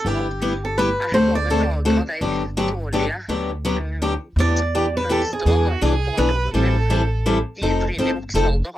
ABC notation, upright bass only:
X:1
M:3/4
L:1/8
Q:"Swing" 1/4=166
K:G
V:1 name="Upright bass" clef=bass
G,,,6 | D,,6 | G,,,6 | D,,6 |
[K:Em] E,,6 | E,,2 C,,2 B,,,2 | A,,,6 | =F,,,2 G,,,2 F,,,2 |]